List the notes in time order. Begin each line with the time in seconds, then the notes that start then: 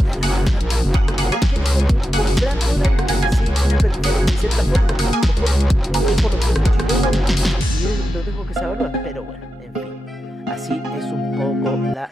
0.00 F#1
0.13 closed hi-hat
0.23 F#1 A#3 G#4 F#5, open hi-hat
0.47 kick, snare, closed hi-hat
0.61 A#1, closed hi-hat
0.70 open hi-hat
0.84 F#1
0.94 A#3 G#4 F#5, kick, closed hi-hat
1.08 F#1, cross-stick, closed hi-hat
1.18 A#3 G#4 F#5, open hi-hat
1.32 A#3 G#4 G#5, closed hi-hat
1.42 kick, snare, closed hi-hat
1.56 C#2, closed hi-hat
1.66 open hi-hat
1.80 closed hi-hat
1.89 F#1, kick, closed hi-hat
2.03 closed hi-hat
2.13 F#1 A#3 G#4 F#5, open hi-hat
2.27 open hi-hat
2.37 kick, snare, closed hi-hat
2.51 A#1, closed hi-hat
2.61 open hi-hat
2.75 F#1
2.85 A#3 G#4 F#5, kick, closed hi-hat
2.99 cross-stick, closed hi-hat
3.08 F#1 A#3 G#4 F#5, open hi-hat
3.22 A#3 G#4 G#5, closed hi-hat
3.32 kick, snare, closed hi-hat
3.46 C#2, closed hi-hat
3.56 open hi-hat
3.70 closed hi-hat
3.80 F#1, kick, closed hi-hat
3.94 closed hi-hat
4.04 F#1 A#3 G#4 F#5, open hi-hat
4.27 kick, snare, closed hi-hat
4.41 A#1, closed hi-hat
4.51 open hi-hat
4.65 F#1
4.75 A#3 G#4 F#5, kick, closed hi-hat
4.89 F#1, cross-stick, closed hi-hat
4.99 A#3 G#4 F#5, open hi-hat
5.13 A#3 G#4 G#5, closed hi-hat
5.23 kick, snare, closed hi-hat
5.37 C#2, closed hi-hat
5.46 open hi-hat
5.61 closed hi-hat
5.70 F#1, kick, closed hi-hat
5.84 closed hi-hat
5.94 F#1 A#3 G#4 F#5, open hi-hat
6.08 cross-stick, snare, open hi-hat
6.18 kick, snare, closed hi-hat
6.32 A#1, closed hi-hat
6.42 open hi-hat
6.56 G#1, cross-stick, closed hi-hat
6.65 A#3 G#4 F#5, kick, closed hi-hat
6.79 cross-stick, closed hi-hat
6.89 F#1 A#3 G#4 F#5, open hi-hat
7.03 A#3 G#4 G#5, closed hi-hat
7.13 F#1, snare, closed hi-hat
7.27 snare, closed hi-hat
7.37 F#1, open hi-hat
7.45 snare
7.51 closed hi-hat
7.61 C4 G#4 F5, crash, impact
7.85 C4 G#4 F5
8.56 C4 G#4 F5
8.80 C4 G#4 F5
8.94 C4 G#4 G#5
9.75 C4 G#4 F5
10.47 C4 G#4 F5
10.70 C4 G#4 F5
10.84 C4 G#4 G#5
11.66 C4 G#4 F5